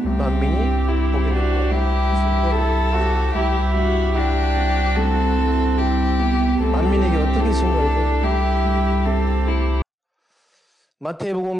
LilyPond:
<<
  \new Staff \with { instrumentName = "Viola" } { \time 4/4 \key c \lydian \tempo 4 = 73 g'2. a'8 g'8~ | g'4 fis'2 e'4 | g'2 g'4 g'4 | }
  \new Staff \with { instrumentName = "Violin" } { \time 4/4 \key c \lydian g'4 e'8 fis'8 g'4 a'4 | g'8 fis'8 g'4 a'4 g'4 | a'8 g'8 a'4 g'4 a'8 e'8 | }
  \new Staff \with { instrumentName = "Analog synth pad" } { \time 4/4 \key c \lydian <g e' c''>1 | <g e' e''>1 | <e' g' a'>1 | }
  \new Staff \with { instrumentName = "Cello" } { \time 4/4 \key c \lydian c'4. d'8 e'4. fis'8 | e'4 d'4 c'4. b8 | c'4. d'8 e'4 c'4 | }
  \new Staff \with { instrumentName = "Felt piano" } { \time 4/4 \key c \lydian c,8 g,8 <e' g'>8 c'8 c,8 g,8 <e' g'>8 c'8 | c,8 g,8 <e' g'>8 c'8 c,8 g,8 <e' g'>8 c8 | c,8 g,8 <e' g'>8 a8 c,8 g,8 <e' g'>8 a8 | }
  \new Staff \with { instrumentName = "Sub bass" } { \clef bass \time 4/4 \key c \lydian c,1 | c,1 | c,1 | }
>>